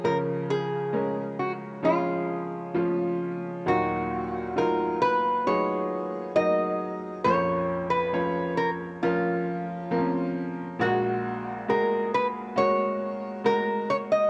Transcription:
<<
  \new Staff \with { instrumentName = "Resonator guitar played with a steel bar" } { \time 4/4 \key ees \minor \tempo 4 = 67 bes'8 aes'4 ges'8 f'4. r8 | ges'4 bes'8 ces''8 des''4 ees''4 | des''8. ces''8. bes'8 f'4. r8 | ges'4 bes'8 ces''8 des''4 bes'8 des''16 ees''16 | }
  \new Staff \with { instrumentName = "Upright piano" } { \time 4/4 \key ees \minor <f des' bes'>4 <aes des' bes'>4 <f des' aes'>4 <f des' f'>4 | <ges ees' bes'>4 <ges ees' f'>4 <ges ees' aes'>4 <ges ees' bes'>4 | <f des' bes'>4 <f des' des''>4 <f des' bes'>4 <f c' des' bes'>4 | <aes ges' bes'>4 <aes ges' aes'>4 <aes ges' bes'>4 <aes ges' bes'>4 | }
  \new Staff \with { instrumentName = "Upright piano" } { \clef bass \time 4/4 \key ees \minor des1 | <ees, bes,>1 | <bes,, f,>1 | <bes,, bes,>1 | }
>>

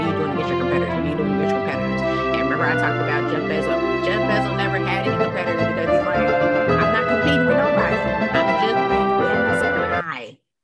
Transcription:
<<
  \new Staff \with { instrumentName = "Violin section" } { \time 6/8 \key c \major \tempo 4. = 72 g'8 f'4 e'8 g'4 | e''4. f''4. | e''2. | \key a \minor e''16 e''16 r16 e''16 e''16 r16 d''16 f''16 f''16 f''16 d''16 f''16 |
e''16 e''16 r16 e''16 e''16 r16 c''16 e''16 e''16 e''16 c''16 e''16 | e''16 e''16 r16 e''16 e''16 r16 c''16 f''16 f''16 f''16 c''16 f''16 | }
  \new Staff \with { instrumentName = "Violin section" } { \time 6/8 \key c \major d''4. e''4.~ | e''4. d''4. | e''4. g''4. | \key a \minor c''4. f''4. |
e''4. a''4. | g''4. d''4. | }
  \new Staff \with { instrumentName = "Clarinet" } { \time 6/8 \key c \major g'8 f'4 e'8 g'4 | e'8 g'4 b'8 a'4 | g'8 f'4 e'8 g'8 r8 | \key a \minor a'8 c''4 d''8 c''4 |
gis'8 b'4 d''8 c''4 | e'8 g'4 b'4 a'8 | }
  \new Staff \with { instrumentName = "Viola section" } { \time 6/8 \key c \major << { g8 f4 e8 g4 | g16 c'16 e'16 g'16 e'16 c'16 b16 d'16 f'16 g'16 f'16 d'16 | g16 c'16 e'16 g'16 e'16 c'16 g16 c'16 e'16 g'16 e'16 c'16 | \key a \minor a'16 a'16 r16 a'16 a'16 r16 f'16 a'16 a'16 a'16 f'16 a'16 |
gis'16 gis'16 r16 gis'16 gis'16 r16 e'16 a'16 a'16 a'16 e'16 a'16 | bes'16 bes'16 r16 bes'16 bes'16 r16 f'16 a'16 a'16 a'16 f'16 a'16 | } \\ { r2. | c'4. d'4.~ | d'4. c'4. | c'16 c'16 r16 c'16 c'16 r16 d'16 d'16 d'16 d'16 d'16 d'16 |
b16 b16 r16 b16 b16 r16 a16 a16 a16 a16 a16 a16 | c'16 c'16 r16 c'16 c'16 r16 c'16 c'16 c'16 c'16 c'16 c'16 | } >> }
  \new Staff \with { instrumentName = "Cello section" } { \clef bass \time 6/8 \key c \major g,8 f,4 e,8 g,4 | c4. b,4. | c2. | \key a \minor a,16 a,16 r16 a,16 a,16 r16 d,16 d,16 d,16 d,16 d,16 d,16 |
e,16 e,16 r16 e,16 e,16 r16 c,16 c,16 c,16 c,16 c,16 c,16 | c,16 c,16 r16 c,16 c,16 r16 f,16 f,16 f,16 f,16 f,16 f,16 | }
  \new Staff \with { instrumentName = "Double bass section" } { \clef bass \time 6/8 \key c \major g,,8 f,,4 e,,8 g,,4 | c,4. b,,4. | c,2. | \key a \minor a,,16 r8. a,,16 r16 d,16 r16 d,16 r16 d,16 r16 |
e,,16 r8. e,,16 r16 c,16 r16 c,16 r16 c,16 r16 | c,16 r8. c,16 r16 f,,16 r16 f,,16 r16 f,,16 r16 | }
>>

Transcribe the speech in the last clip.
are you doing against your competitors? What are you doing against your competitors? And remember i talked about jeff bezos. Jeff bezos never had any competitors because he's like i'm not competing with nobody. I'm just laying all by myself. I